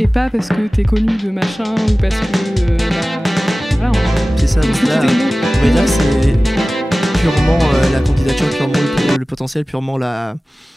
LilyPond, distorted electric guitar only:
\new Staff \with { instrumentName = "Distorted electric guitar" } { \time 4/4 \key a \dorian \tempo 4 = 131 r1 | r8 a16 r4 r16 a16 g16 c'16 r16 g8 a16 d'16 | r8 a16 r4 r16 a16 g16 c'16 r16 g8 a16 d'16~ | d'8 a16 r4 r16 a16 g16 c'16 r16 g8 a16 d'16 |
r8 b16 r4 r16 b16 a16 d'16 r16 a8 b16 e'16 | }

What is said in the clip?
et pas parce que t'es connu de machin, ou parce que, euh, bah, voilà, on, C'est ça, on donc là, non. On va dire que c'est purement euh, la candidature, purement le, le potentiel, purement la,